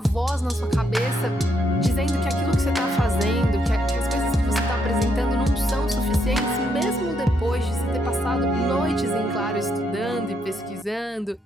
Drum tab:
HH |xxxxx-x-|xxxxx-x-|xxxxx-x-|xxxxx-x-|
CP |----x---|----x---|----x---|----x---|
FT |--------|--------|--------|--------|
BD |o--o----|o--o-o-o|o--o----|o--o----|

HH |--------|--------|
CP |--------|--------|
FT |o-------|--------|
BD |o-------|--------|